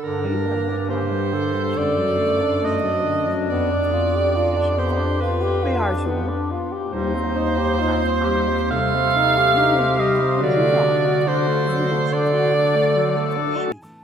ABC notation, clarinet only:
X:1
M:4/4
L:1/8
Q:1/4=70
K:Dphr
V:1 name="Clarinet"
D2 G A3 D2- | D2 F G F D2 z | E2 F G A2 G2 | ^F2 F A3 A2 |]